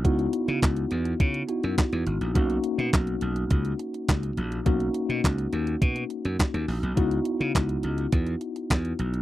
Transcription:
<<
  \new Staff \with { instrumentName = "Tine electric piano" } { \time 4/4 \key cis \dorian \tempo 4 = 104 <b dis' e' fis'>2~ <b dis' e' fis'>8 <b dis' e' fis'>4. | <ais cis' dis' fis'>1 | <ais cis' dis' fis'>1 | <b dis' e' fis'>1 | }
  \new Staff \with { instrumentName = "Slap bass" } { \clef bass \time 4/4 \key cis \dorian cis,8 r16 cis16 cis,8 e,8 cis8 r16 fis,16 r16 e,16 gis,,16 ais,,16 | b,,8 r16 b,16 b,,8 b,,8 cis,8 r8 cis,8 ais,,8 | b,,8 r16 b,16 cis,8 dis,8 b,8 r16 fis,16 r16 dis,16 ais,,16 b,,16 | cis,8 r16 cis16 cis,8 cis,8 e,8 r8 e,8 b,,8 | }
  \new DrumStaff \with { instrumentName = "Drums" } \drummode { \time 4/4 <hh bd>16 hh16 hh16 hh16 <hc hh bd sn>16 hh16 hh16 hh16 <hh bd>16 hh16 hh16 hh16 <hc hh bd sn>16 hh16 hh16 hh16 | <hh bd>16 hh16 hh16 hh16 <hc hh bd sn>16 hh16 hh16 hh16 <hh bd>16 hh16 hh16 hh16 <hc hh bd sn>16 hh16 hh16 hh16 | <hh bd>16 hh16 hh16 hh16 <hc hh bd sn>16 hh16 hh16 hh16 <hh bd>16 hh16 hh16 hh16 <hc hh bd sn>16 hh16 hho16 hh16 | <hh bd>16 hh16 hh16 hh16 <hc hh bd sn>16 hh16 hh16 hh16 <hh bd>16 hh16 hh16 hh16 <hc hh bd sn>16 hh16 hh16 hh16 | }
>>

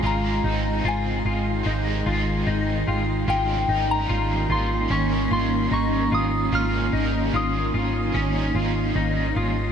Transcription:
<<
  \new Staff \with { instrumentName = "Synth bell" } { \time 4/4 \key ees \mixolydian \tempo 4 = 74 bes''4 aes''4 r2 | g''8. bes''8. c'''8 des'''8 c'''8 des'''8 ees'''8 | f'''4 ees'''4 r2 | }
  \new Staff \with { instrumentName = "Celesta" } { \time 4/4 \key ees \mixolydian f''8 r4 c'''2 g''8~ | g''8 r2 r8 bes''4~ | bes''4 r2 r8 ees'''8 | }
  \new Staff \with { instrumentName = "Clean electric guitar" } { \time 4/4 \key ees \mixolydian f'8 ees'8 f'8 f'8 ees'8 f'8 ees'8 f'8 | f'8 ees'8 f'8 f'8 des'8 f'8 ees'8 f'8 | f'8 ees'8 f'8 f'8 des'8 f'8 ees'8 f'8 | }
  \new Staff \with { instrumentName = "Overdriven electric guitar" } { \time 4/4 \key ees \mixolydian <aes c' ees' g'>8 <c' ees'>4. <aes c' ees' g'>2 | <aes, des g des' ees' bes'>8 <g des' ees' bes'>4. <g des' ees' bes'>2 | <aes, des g des' ees' bes'>8 <g des' ees' bes'>4. <g des' ees' bes'>2 | }
  \new Staff \with { instrumentName = "Ambient pad" } { \time 4/4 \key ees \mixolydian << { ees'1~ | ees'1~ | ees'1 | } \\ { <ees aes>1 | <ees bes des'>1~ | <ees bes des'>1 | } >> }
  \new Staff \with { instrumentName = "Picked electric bass" } { \clef bass \time 4/4 \key ees \mixolydian aes,,8 aes,,8 aes,,8 aes,,8 aes,,8 aes,,8 aes,,8 aes,,8 | aes,,8 aes,,8 aes,,8 aes,,8 aes,,8 aes,,8 aes,,8 aes,,8 | aes,,8 aes,,8 aes,,8 aes,,8 aes,,8 aes,,8 aes,,8 aes,,8 | }
>>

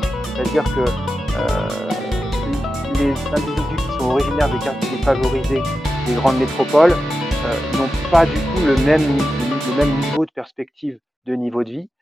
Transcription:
<<
  \new Staff \with { instrumentName = "Clean electric guitar" } { \time 7/8 \key d \major \tempo 4 = 144 cis''16 b'16 d''16 cis''16 b'16 a'16 b'8 cis''16 d''16 b'16 cis''16 d''16 b'16 | a'16 b'16 cis''8 fis'16 g'16 fis'16 g'16 b'16 cis''8 e''8 cis''16 | cis''16 b'16 d''16 cis''16 b'16 a'16 b'8 cis''16 d''16 b'16 cis''16 d''16 b'16 | a'16 b'16 cis''8 fis'16 g'16 fis'16 g'16 b'16 cis''8 d''8 b'16 |
a'8 fis'16 a'16 d''16 b'16 a'16 d''8 cis''16 d''16 b'16 a'16 b'16 | cis''8 d''16 cis''16 d''16 cis''16 b'16 cis''8 b'16 cis''16 b'16 a'16 cis''16 | a'8 fis'16 a'16 d''16 b'16 a'16 d''8 cis''16 d''16 b'16 a'16 b'16 | }
  \new Staff \with { instrumentName = "Clean electric guitar" } { \time 7/8 \key d \major << { fis'8 a8 a'4 a8 fis'8 d'8 | g'8 b8 g'4 b8 g'8 cis'8 | <e fis d' g'>8 fis8 a'2~ a'8 | g'8 b8 g'4 b8 e'8 d'8 |
e'8 b8 e'8 fis8 e'8 b8 e'8 | e'8 b8 d'16 e'16 fis8 e'8 b8 e'8 | e'8 b8 e'8 fis8 e'8 b8 e'8 | } \\ { b,4. d4. fis,8 | a,4. e4. e,8 | e,4. e8 e,8 fis,8 g,8 | a,4. d4. e,8 |
d,4. d4 a,4 | d,4. d4 a,4 | d,4. d4 a,4 | } >> }
  \new Staff \with { instrumentName = "Overdriven electric guitar" } { \time 7/8 \key d \major r2. r8 | r2. r8 | r2. r8 | r2. r8 |
<d fis a d'>4 <d fis a d'>8 <fis a d'>8 <d fis a d'>4 <d fis a d'>8 | <d fis a d'>4 <d fis a d'>8 <fis a d'>8 <d fis a d'>4 <d fis a d'>8 | <d fis a d'>4 <d fis a d'>8 <fis a d'>8 <d fis a d'>4 <d fis a d'>8 | }
  \new Staff \with { instrumentName = "Fingered electric bass" } { \clef bass \time 7/8 \key d \major b,,4. b,,8 fis,4 gis,,8 | a,,8 r4 a,,8 g,,8 f,,4 | e,,4. e,,8 b,,4 e,,8 | a,,8 r4 a,,8 g,,8 a,,4 |
d,2 r8 d4 | d,4. d,8 d,8 d,8 d,16 r16 | d,2 r8 d4 | }
  \new DrumStaff \with { instrumentName = "Drums" } \drummode { \time 7/8 <hh bd>8 hh8 <hh sn>8 <hh bd>8 <hh bd>8 hh8 <hh bd sn>8 | <hh bd>8 hh8 <hh sn>8 <hh bd>8 <hh bd sn>8 <hh bd>8 hh8 | <hh bd>8 <hh sn>8 <hh sn>8 <hh bd>8 <hh bd sn>8 <hh sn>8 <hh bd>8 | <hh bd>8 hh8 <hh sn>8 <hh bd>8 <hh bd sn>8 <hh bd>8 <hh sn>8 |
<hh bd>8 <hh sn>8 <hh sn>8 hh8 hh8 <hh bd>8 hh8 | <hh bd>8 hh8 <hh sn>8 <hh bd>8 <hh bd>8 <hh bd>8 <hh bd>8 | <hh bd>8 <hh sn>8 <hh sn>8 hh8 hh8 <hh bd>8 <hh sn>8 | }
>>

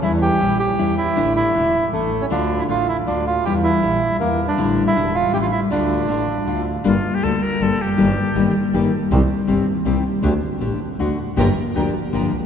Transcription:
<<
  \new Staff \with { instrumentName = "Flute" } { \time 3/4 \key d \minor \tempo 4 = 158 r2. | r2. | r2. | r2. |
r2. | r2. | \key g \minor f'8. g'16 a'8 bes'8 a'8 g'8~ | g'4. r4. |
r2. | r2. | r2. | }
  \new Staff \with { instrumentName = "String section" } { \time 3/4 \key d \minor r2. | r2. | r2. | r2. |
r2. | r2. | \key g \minor r2. | r2. |
r2. | r2. | <f' g' bes'>8 r8 <f' g' bes'>8 r8 <f' g' bes'>8 r8 | }
  \new Staff \with { instrumentName = "Bandoneon" } { \time 3/4 \key d \minor e'8 g'4 g'4 e'8~ | e'8 e'4. a8. cis'16 | d'8. e'16 f'8 e'8 d'8 f'8 | g'8 e'4. bes8. d'16~ |
d'8. e'8. f'8 g'16 f'16 e'8 | d'2~ d'8 r8 | \key g \minor r2. | r2. |
r2. | r2. | r2. | }
  \new Staff \with { instrumentName = "Nylon-string guitar" } { \time 3/4 \key d \minor <e g e'>4 <e g e'>8 r8 <e g e'>8 r8 | <d a d' e'>4 <d a d' e'>8 r8 <e a cis' e'>8 r8 | <d a d' f'>4 <d a d' f'>8 r8 <d a d' f'>8 r8 | <e g e'>4 <e g e'>8 r8 <e g e'>8 r8 |
<d g d' e'>4 <d g d' e'>8 r8 <e g cis' e'>8 r8 | <d a d' f'>4 <d a d' f'>8 r8 <d a d' f'>8 r8 | \key g \minor <d g bes d' a'>16 r8. <d g bes d' a'>8 r8 <d g bes d' a'>8 r8 | <ees g bes ees' g'>16 r8. <ees g bes ees' g'>8 r8 <ees g bes ees' g'>8 r8 |
<c ees g c' g'>16 r8. <c ees g c' g'>8 r8 <c ees g c' g'>8 r8 | <d a d' g'>16 r8. <d a d' g'>8 r8 <d a d' fis'>8 r8 | <d f bes d' g'>16 r8. <d f bes d' g'>8 r8 <d f bes d' g'>8 r8 | }
  \new Staff \with { instrumentName = "Double bass" } { \clef bass \time 3/4 \key d \minor e,4 bes,,4 e,4 | a,,4 e,,4 a,,4 | d,4 a,,4 d,4 | e,4 bes,,4 e,4 |
a,,4 e,,4 a,,4 | d,4 a,,4 d,4 | \key g \minor g,,8 r8 d,8 r8 g,,8 f,,8 | g,,8 r8 g,,8 r8 g,,8 r8 |
c,8 r8 g,,8 r8 c,8 r8 | d,8 r8 a,,8 r8 d,8 r8 | g,,8 r8 d,8 r8 g,,8 cis,8 | }
>>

